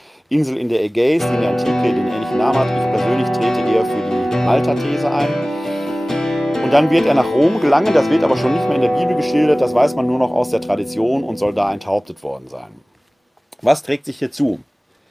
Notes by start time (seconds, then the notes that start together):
1.19 E2 B2 E3 G3 B3 F#4
1.65 E2 B2 E3 G3 B3 F#4
1.86 E3 G3 B3 F#4
2.09 E3 G3 B3 F#4
2.31 E3 G3 B3 F#4
2.53 E2 B2 E3 G3 B3 F#4
2.98 E2 B2 E3 G3 B3 F#4
3.41 E2 B2 E3 G3 B3 F#4
3.65 E3 G3 B3 F#4
3.87 E3 G3 B3 F#4
4.10 E3 G3 B3 F#4
4.31 E2 B2 E3 G3 B3 F#4
4.76 C3 E3 G3 D4 E4
5.20 C3 E3 G3 D4 E4
5.42 G3 D4 E4
5.64 E3 G3 D4 E4
5.87 G3 D4 E4
6.08 C3 E3 G3 D4 E4
6.54 A2 E3 A3 C4 E4
6.98 A2 E3 A3 C4 E4
7.19 A3 C4 E4
7.41 E3 A3 C4 E4
7.63 A3 C4 E4
7.85 A2 E3 A3 C4 E4
8.24 E2
8.29 B2 E3
8.37 G3 B3
8.44 F#4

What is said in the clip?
Insel in der Ägäis, die in der Antike den ähnlichen Namen hat. Ich persönlich trete eher für die Malta-These ein. Und dann wird er nach Rom gelangen, das wird aber schon nicht mehr in der Bibel geschildert, das weiß man nur noch aus der Tradition und soll da enthauptet worden sein. Was trägt sich hier zu?